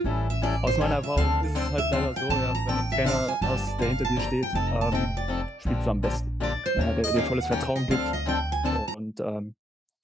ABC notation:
X:1
M:3/4
L:1/16
Q:"Swing" 1/4=161
K:Dm
V:1 name="Steel-string acoustic guitar"
z2 e2 d2 c2 ^c2 e2 | f2 A2 c2 e2 f2 g2 | a2 b2 g2 e2 f2 ^g2 | [K:Gm] a2 d2 f2 a2 b2 g2 |
(3a2 b2 a2 g2 d4- d z | z8 d2 c2 | _d2 e2 f2 ^f2 g2 e2 | f2 e2 g2 _a2 =a2 b2 |]
V:2 name="Steel-string acoustic guitar"
[E,G,^CEA]2 z2 [E,G,CEA] z3 [E,G,CEA] z3 | [D,F,CDA]2 z2 [D,F,CDA] z3 [D,F,CDA] z3 | [D,F,CDA]2 z2 [D,F,CDA] z3 [D,F,CDA] z3 | [K:Gm] [D,F,B,DG]2 z2 [D,F,B,DG] z3 [D,F,B,DG] z3 |
[F,CEA]2 z2 [F,CEA] z3 [F,CEA] z3 | [D,F,B,DG]2 z2 [D,F,B,DG] z3 [D,F,B,DG] z3 | [E,B,_DGB]2 z2 [E,B,DGB] z3 [E,B,DGB] z3 | [D,F,CDA]2 z2 [D,F,CDA] z3 [D,F,CDA] z3 |]
V:3 name="Upright bass" clef=bass
A,,,12 | D,,12 | A,,,12 | [K:Gm] G,,,12 |
F,,,12 | B,,,12 | E,,12 | D,,12 |]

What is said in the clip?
aus meiner Erfahrung ist es halt leider so, ja, wenn du einen Trainer hast, der hinter dir steht, ähm, spielst du am besten. Ja, der dir volles Vertrauen gibt und ähm,